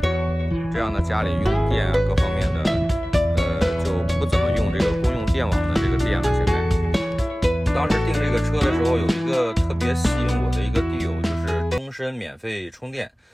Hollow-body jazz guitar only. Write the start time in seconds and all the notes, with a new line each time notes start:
0.03 C#5
1.45 G#4
1.94 B4
2.18 C#5
2.67 E5
3.14 D5
3.38 C#5
3.62 B4
4.10 C#5
4.33 D5
4.69 C#5
4.82 B4
5.76 E4
6.24 G#4
6.47 A4
6.84 G#4
6.94 C#5
7.44 B4
7.91 A4
8.63 E4
10.76 E4
11.48 G#4
11.72 B4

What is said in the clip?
这样呢家里用电啊各方面的呃就不怎么用这个公用电网的这个电了。现在，当时订这个车的时候，有一个特别吸引我的一个地友，就是终身免费充电，